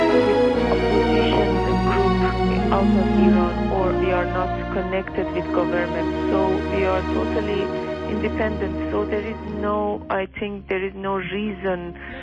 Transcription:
Already playing: double bass section G#1, viola section G#4
0.09 cello section B3, viola section C#4, violin section B4 G#5
0.55 double bass section A#1, cello section A#3, viola section D#4 F#4, violin section A#4 F#5
1.52 cello section F#3, viola section A#3 F#4, violin section F#4 A#5
2.03 violin section F#5
2.57 cello section G#3, viola section F4, violin section G#4 F5
3.14 violin section D#5
3.75 cello section F3, viola section D4 F4, violin section F4 D5
5.10 double bass section D#2, cello section D#3, violin section D#4 D#5, viola section D#4 F#4

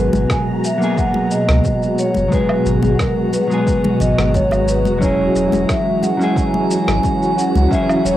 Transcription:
Already playing: string machine B2 G#3 F#4 A#5, clean electric guitar F#3 G#3 B3 G#4, vibraphone B4, synth texture A#5
0.13 sub bass G#1, high bongo, high conga, shaker
0.30 vibraphone G#5, kick, cross-stick, shaker
0.64 vibraphone E5, shaker
0.78 clean electric guitar F#3 A#3 B3
0.82 clean electric guitar G#4, shaker
0.97 vibraphone F#5, kick, shaker
1.14 high conga
1.31 vibraphone D#5, shaker
1.49 sub bass C#2, cross-stick, shaker
1.64 kick, high conga, shaker
1.83 shaker
1.98 vibraphone C#5, shaker
2.14 sub bass F#1, high conga, shaker
2.28 clean electric guitar F#3 G#3, kick, shaker
2.32 clean electric guitar B3 G#4, vibraphone B4
2.49 low woodblock
2.66 sub bass G#1, vibraphone G#4, shaker
2.83 sub bass G#1, high bongo, high conga, shaker
2.99 vibraphone A#4, kick, cross-stick, shaker
3.33 vibraphone B4, high conga, shaker
3.48 clean electric guitar F#3 G#3, shaker
3.52 clean electric guitar B3 G#4
3.67 kick, shaker
3.84 high conga, low conga
4.00 sub bass G#1, vibraphone D#5, low conga, shaker
4.18 sub bass G#1, cross-stick, shaker
4.34 vibraphone C#5, kick, high conga, low conga, shaker
4.51 high bongo, low woodblock, shaker
4.68 vibraphone B4, shaker
4.85 sub bass E1, high conga, shaker
4.99 string machine E3 C#4, clean electric guitar F#3 C#4 E4, vibraphone C#5, kick, shaker
5.04 clean electric guitar G#4
5.35 sub bass E1, shaker
5.52 sub bass E1, high bongo, high conga, shaker
5.69 vibraphone E5, kick, cross-stick, shaker
6.03 vibraphone F#5, high conga, shaker
6.17 clean electric guitar F#3 C#4, shaker
6.21 clean electric guitar E4 G#4
6.36 vibraphone G#5, kick, shaker
6.54 high conga
6.71 vibraphone G#5, shaker
6.88 sub bass G#1, cross-stick, shaker
7.03 kick, high conga, shaker
7.23 shaker
7.38 vibraphone F#5, shaker
7.55 sub bass C#2, high conga, shaker
7.68 clean electric guitar F#3 C#4, vibraphone E5, kick
7.73 clean electric guitar E4 G#4, shaker
7.89 low woodblock, shaker
8.05 sub bass E1, vibraphone C#5, shaker

